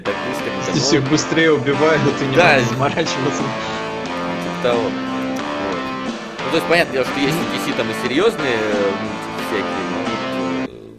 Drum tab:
HH |o-o-o-o-o-o-o-o-|o-o-o-o-o-o-o-o-|o-o-o-o-o-o-o-o-|o-o-o-o-o-o-o-o-|
SD |----o------oo---|----o-------o---|----o------oo---|----o-------o---|
BD |o-o---o-o-----o-|o-------o-------|o-o---o-o-----o-|o-------o-------|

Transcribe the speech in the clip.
так быстренько, Здесь но... их быстрее убивают, и не Да. надо заморачиваться. Типа того. Вот. Ну, то есть, понятное дело, что есть у DC там и серьезные э, мультики всякие, но вот... э,